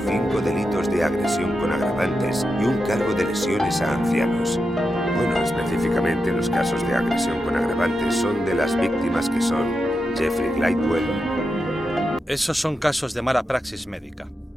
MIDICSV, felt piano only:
0, 0, Header, 1, 2, 480
1, 0, Start_track
1, 0, Key_signature, -4, "major"
1, 0, Tempo, 587084
1, 55, Time_signature, 3, 2, 24, 8
1, 5814, Tempo, 611621
1, 8694, Tempo, 594059
1, 9830, End_track
2, 0, Start_track
2, 0, Title_t, "Felt piano"
2, 0, Program_c, 0, 0
2, 0, Control_c, 0, 64, 127
2, 53, Note_on_c, 0, 72, 54
2, 63, Note_on_c, 0, 36, 42
2, 71, Control_c, 0, 64, 0
2, 215, Note_on_c, 0, 48, 37
2, 221, Control_c, 0, 64, 127
2, 372, Note_on_c, 0, 60, 32
2, 473, Note_off_c, 0, 48, 0
2, 530, Note_on_c, 0, 63, 34
2, 631, Note_off_c, 0, 60, 0
2, 688, Note_on_c, 0, 68, 35
2, 790, Note_off_c, 0, 63, 0
2, 839, Note_off_c, 0, 72, 0
2, 851, Note_on_c, 0, 72, 33
2, 949, Note_off_c, 0, 68, 0
2, 1014, Note_on_c, 0, 68, 37
2, 1015, Note_on_c, 0, 77, 64
2, 1111, Note_off_c, 0, 72, 0
2, 1177, Note_on_c, 0, 63, 35
2, 1271, Note_off_c, 0, 68, 0
2, 1335, Note_on_c, 0, 60, 31
2, 1433, Note_off_c, 0, 63, 0
2, 1463, Note_off_c, 0, 77, 0
2, 1468, Note_off_c, 0, 36, 0
2, 1489, Note_on_c, 0, 75, 60
2, 1499, Note_on_c, 0, 36, 47
2, 1513, Control_c, 0, 64, 0
2, 1592, Note_off_c, 0, 60, 0
2, 1624, Control_c, 0, 64, 127
2, 1660, Note_on_c, 0, 48, 41
2, 1815, Note_on_c, 0, 60, 37
2, 1915, Note_off_c, 0, 48, 0
2, 1968, Note_on_c, 0, 63, 42
2, 2073, Note_off_c, 0, 60, 0
2, 2132, Note_on_c, 0, 68, 38
2, 2228, Note_off_c, 0, 63, 0
2, 2292, Note_on_c, 0, 72, 37
2, 2390, Note_off_c, 0, 68, 0
2, 2420, Note_off_c, 0, 75, 0
2, 2446, Note_off_c, 0, 72, 0
2, 2457, Note_on_c, 0, 68, 39
2, 2458, Note_on_c, 0, 72, 61
2, 2628, Note_on_c, 0, 63, 38
2, 2718, Note_off_c, 0, 68, 0
2, 2791, Note_on_c, 0, 60, 35
2, 2886, Note_off_c, 0, 63, 0
2, 2914, Note_off_c, 0, 72, 0
2, 2915, Note_off_c, 0, 36, 0
2, 2941, Note_on_c, 0, 79, 79
2, 2949, Note_on_c, 0, 39, 54
2, 2950, Note_off_c, 0, 60, 0
2, 2961, Control_c, 0, 64, 0
2, 3110, Note_on_c, 0, 46, 45
2, 3118, Control_c, 0, 64, 127
2, 3262, Note_on_c, 0, 58, 44
2, 3361, Note_off_c, 0, 46, 0
2, 3422, Note_on_c, 0, 65, 45
2, 3516, Note_off_c, 0, 58, 0
2, 3584, Note_on_c, 0, 70, 42
2, 3675, Note_off_c, 0, 65, 0
2, 3736, Note_on_c, 0, 65, 43
2, 3835, Note_off_c, 0, 70, 0
2, 3862, Note_off_c, 0, 79, 0
2, 3897, Note_on_c, 0, 70, 41
2, 3900, Note_on_c, 0, 75, 70
2, 3991, Note_off_c, 0, 65, 0
2, 4055, Note_on_c, 0, 65, 44
2, 4151, Note_off_c, 0, 70, 0
2, 4215, Note_on_c, 0, 58, 39
2, 4309, Note_off_c, 0, 65, 0
2, 4342, Note_off_c, 0, 39, 0
2, 4342, Note_off_c, 0, 75, 0
2, 4377, Note_on_c, 0, 77, 86
2, 4380, Note_on_c, 0, 39, 56
2, 4387, Control_c, 0, 64, 0
2, 4469, Note_off_c, 0, 58, 0
2, 4534, Note_on_c, 0, 46, 45
2, 4535, Control_c, 0, 64, 127
2, 4694, Note_on_c, 0, 58, 46
2, 4789, Note_off_c, 0, 46, 0
2, 4859, Note_on_c, 0, 65, 48
2, 4949, Note_off_c, 0, 58, 0
2, 5022, Note_on_c, 0, 70, 45
2, 5111, Note_off_c, 0, 65, 0
2, 5177, Note_on_c, 0, 65, 43
2, 5272, Note_off_c, 0, 70, 0
2, 5300, Note_off_c, 0, 77, 0
2, 5338, Note_on_c, 0, 70, 46
2, 5339, Note_on_c, 0, 79, 74
2, 5429, Note_off_c, 0, 65, 0
2, 5497, Note_on_c, 0, 65, 48
2, 5590, Note_off_c, 0, 70, 0
2, 5650, Note_on_c, 0, 58, 40
2, 5750, Note_off_c, 0, 65, 0
2, 5782, Note_off_c, 0, 39, 0
2, 5783, Note_off_c, 0, 79, 0
2, 5806, Note_on_c, 0, 37, 55
2, 5811, Note_off_c, 0, 58, 0
2, 5812, Note_on_c, 0, 77, 82
2, 5828, Control_c, 0, 64, 0
2, 5933, Control_c, 0, 64, 127
2, 5963, Note_on_c, 0, 49, 45
2, 6119, Note_on_c, 0, 58, 46
2, 6214, Note_off_c, 0, 49, 0
2, 6264, Note_on_c, 0, 65, 40
2, 6371, Note_off_c, 0, 58, 0
2, 6432, Note_on_c, 0, 70, 37
2, 6523, Note_off_c, 0, 65, 0
2, 6587, Note_on_c, 0, 65, 40
2, 6687, Note_off_c, 0, 70, 0
2, 6749, Note_on_c, 0, 70, 37
2, 6845, Note_off_c, 0, 65, 0
2, 6915, Note_on_c, 0, 65, 38
2, 7008, Note_off_c, 0, 70, 0
2, 7077, Note_on_c, 0, 58, 33
2, 7085, Note_off_c, 0, 77, 0
2, 7127, Note_on_c, 0, 73, 59
2, 7174, Note_off_c, 0, 65, 0
2, 7205, Note_off_c, 0, 37, 0
2, 7236, Note_off_c, 0, 73, 0
2, 7236, Note_on_c, 0, 72, 58
2, 7245, Note_on_c, 0, 37, 40
2, 7254, Control_c, 0, 64, 0
2, 7339, Note_off_c, 0, 58, 0
2, 7371, Control_c, 0, 64, 127
2, 7409, Note_on_c, 0, 49, 34
2, 7571, Note_on_c, 0, 58, 34
2, 7667, Note_off_c, 0, 49, 0
2, 7695, Note_off_c, 0, 72, 0
2, 7735, Note_on_c, 0, 70, 37
2, 7741, Note_on_c, 0, 65, 36
2, 7828, Note_off_c, 0, 58, 0
2, 7882, Note_off_c, 0, 70, 0
2, 7894, Note_on_c, 0, 70, 31
2, 7991, Note_off_c, 0, 65, 0
2, 8059, Note_on_c, 0, 65, 32
2, 8147, Note_off_c, 0, 70, 0
2, 8219, Note_on_c, 0, 70, 30
2, 8310, Note_off_c, 0, 65, 0
2, 8380, Note_on_c, 0, 65, 30
2, 8472, Note_off_c, 0, 70, 0
2, 8531, Note_on_c, 0, 58, 27
2, 8633, Note_off_c, 0, 65, 0
2, 8663, Note_off_c, 0, 37, 0
2, 8691, Note_off_c, 0, 58, 0
2, 8693, Note_on_c, 0, 44, 44
2, 8706, Control_c, 0, 64, 0
2, 8822, Control_c, 0, 64, 127
2, 8932, Note_on_c, 0, 60, 39
2, 9168, Note_on_c, 0, 51, 34
2, 9175, Note_on_c, 0, 72, 58
2, 9317, Note_off_c, 0, 60, 0
2, 9415, Note_on_c, 0, 60, 37
2, 9552, Note_off_c, 0, 51, 0
2, 9619, Note_off_c, 0, 72, 0
2, 9654, Note_on_c, 0, 77, 60
2, 9657, Note_on_c, 0, 51, 35
2, 9796, Note_off_c, 0, 60, 0
2, 9830, Note_off_c, 0, 44, 0
2, 9830, Note_off_c, 0, 51, 0
2, 9830, Note_off_c, 0, 77, 0
2, 9830, End_track
0, 0, End_of_file